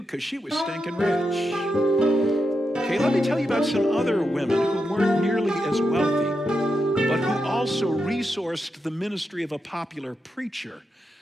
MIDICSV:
0, 0, Header, 1, 3, 480
1, 0, Start_track
1, 0, Key_signature, -1, "major"
1, 0, Tempo, 497100
1, 954, Time_signature, 4, 2, 24, 8
1, 9895, End_track
2, 0, Start_track
2, 0, Title_t, "Sitar"
2, 0, Program_c, 0, 104
2, 490, Note_on_c, 0, 64, 75
2, 965, Note_off_c, 0, 64, 0
2, 969, Note_on_c, 0, 65, 82
2, 1456, Note_off_c, 0, 65, 0
2, 1466, Note_on_c, 0, 67, 81
2, 1943, Note_on_c, 0, 62, 76
2, 1944, Note_off_c, 0, 67, 0
2, 2653, Note_off_c, 0, 62, 0
2, 2657, Note_on_c, 0, 58, 75
2, 2890, Note_off_c, 0, 58, 0
2, 2894, Note_on_c, 0, 60, 85
2, 3378, Note_off_c, 0, 60, 0
2, 3391, Note_on_c, 0, 62, 80
2, 4029, Note_off_c, 0, 62, 0
2, 4029, Note_on_c, 0, 60, 80
2, 4295, Note_off_c, 0, 60, 0
2, 4343, Note_on_c, 0, 64, 85
2, 4776, Note_off_c, 0, 64, 0
2, 4825, Note_on_c, 0, 65, 90
2, 5257, Note_off_c, 0, 65, 0
2, 5297, Note_on_c, 0, 67, 92
2, 5779, Note_off_c, 0, 67, 0
2, 5783, Note_on_c, 0, 62, 84
2, 6259, Note_off_c, 0, 62, 0
2, 6263, Note_on_c, 0, 67, 89
2, 6730, Note_on_c, 0, 69, 95
2, 6743, Note_off_c, 0, 67, 0
2, 6946, Note_off_c, 0, 69, 0
2, 6971, Note_on_c, 0, 67, 98
2, 7704, Note_off_c, 0, 67, 0
2, 7708, Note_on_c, 0, 65, 79
2, 8372, Note_off_c, 0, 65, 0
2, 9895, End_track
3, 0, Start_track
3, 0, Title_t, "Nylon-string guitar"
3, 0, Program_c, 1, 24
3, 954, Note_on_c, 1, 53, 66
3, 954, Note_on_c, 1, 57, 57
3, 958, Note_on_c, 1, 67, 54
3, 1635, Note_off_c, 1, 57, 0
3, 1636, Note_off_c, 1, 67, 0
3, 1679, Note_on_c, 1, 62, 61
3, 1683, Note_on_c, 1, 69, 50
3, 1688, Note_on_c, 1, 72, 61
3, 1890, Note_off_c, 1, 53, 0
3, 1915, Note_on_c, 1, 58, 64
3, 2118, Note_off_c, 1, 62, 0
3, 2120, Note_off_c, 1, 69, 0
3, 2122, Note_off_c, 1, 72, 0
3, 2149, Note_on_c, 1, 62, 58
3, 2155, Note_on_c, 1, 69, 61
3, 2159, Note_on_c, 1, 72, 61
3, 2834, Note_off_c, 1, 62, 0
3, 2835, Note_off_c, 1, 69, 0
3, 2838, Note_off_c, 1, 72, 0
3, 2851, Note_off_c, 1, 58, 0
3, 2876, Note_on_c, 1, 48, 69
3, 2880, Note_on_c, 1, 58, 59
3, 2886, Note_on_c, 1, 62, 51
3, 2891, Note_on_c, 1, 65, 59
3, 3200, Note_off_c, 1, 58, 0
3, 3201, Note_off_c, 1, 62, 0
3, 3205, Note_off_c, 1, 65, 0
3, 3331, Note_off_c, 1, 48, 0
3, 3361, Note_on_c, 1, 58, 52
3, 3365, Note_on_c, 1, 64, 53
3, 3371, Note_on_c, 1, 69, 56
3, 3559, Note_off_c, 1, 58, 0
3, 3561, Note_off_c, 1, 64, 0
3, 3564, Note_off_c, 1, 69, 0
3, 3608, Note_on_c, 1, 57, 53
3, 3613, Note_on_c, 1, 64, 61
3, 3617, Note_on_c, 1, 67, 57
3, 3842, Note_on_c, 1, 53, 67
3, 4283, Note_off_c, 1, 57, 0
3, 4286, Note_off_c, 1, 64, 0
3, 4286, Note_off_c, 1, 67, 0
3, 4321, Note_on_c, 1, 57, 50
3, 4325, Note_on_c, 1, 64, 60
3, 4333, Note_on_c, 1, 67, 60
3, 4627, Note_off_c, 1, 57, 0
3, 4630, Note_off_c, 1, 64, 0
3, 4631, Note_off_c, 1, 67, 0
3, 4774, Note_off_c, 1, 53, 0
3, 4795, Note_on_c, 1, 55, 66
3, 4801, Note_on_c, 1, 58, 55
3, 4804, Note_on_c, 1, 65, 54
3, 4810, Note_on_c, 1, 69, 66
3, 5276, Note_off_c, 1, 58, 0
3, 5276, Note_off_c, 1, 65, 0
3, 5278, Note_off_c, 1, 69, 0
3, 5518, Note_on_c, 1, 58, 56
3, 5519, Note_on_c, 1, 65, 53
3, 5522, Note_on_c, 1, 69, 60
3, 5731, Note_off_c, 1, 55, 0
3, 5755, Note_on_c, 1, 50, 67
3, 6197, Note_off_c, 1, 65, 0
3, 6198, Note_off_c, 1, 58, 0
3, 6200, Note_off_c, 1, 69, 0
3, 6234, Note_on_c, 1, 58, 59
3, 6235, Note_on_c, 1, 65, 53
3, 6241, Note_on_c, 1, 69, 60
3, 6675, Note_off_c, 1, 65, 0
3, 6676, Note_off_c, 1, 58, 0
3, 6679, Note_off_c, 1, 69, 0
3, 6691, Note_off_c, 1, 50, 0
3, 6720, Note_on_c, 1, 53, 61
3, 6721, Note_on_c, 1, 48, 68
3, 6723, Note_on_c, 1, 58, 55
3, 6729, Note_on_c, 1, 62, 57
3, 7397, Note_off_c, 1, 53, 0
3, 7400, Note_off_c, 1, 58, 0
3, 7403, Note_off_c, 1, 62, 0
3, 7432, Note_on_c, 1, 53, 62
3, 7435, Note_on_c, 1, 58, 54
3, 7440, Note_on_c, 1, 62, 56
3, 7653, Note_off_c, 1, 48, 0
3, 7670, Note_on_c, 1, 43, 69
3, 8115, Note_off_c, 1, 53, 0
3, 8115, Note_off_c, 1, 58, 0
3, 8118, Note_off_c, 1, 62, 0
3, 8127, Note_off_c, 1, 43, 0
3, 8144, Note_on_c, 1, 60, 51
3, 8150, Note_on_c, 1, 62, 52
3, 8160, Note_on_c, 1, 69, 56
3, 8458, Note_off_c, 1, 60, 0
3, 8461, Note_off_c, 1, 62, 0
3, 8466, Note_off_c, 1, 69, 0
3, 9895, End_track
0, 0, End_of_file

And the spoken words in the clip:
because she was stinking rich. Okay, let me tell you about some other women who weren't nearly as wealthy, but who also resourced the ministry of a popular preacher.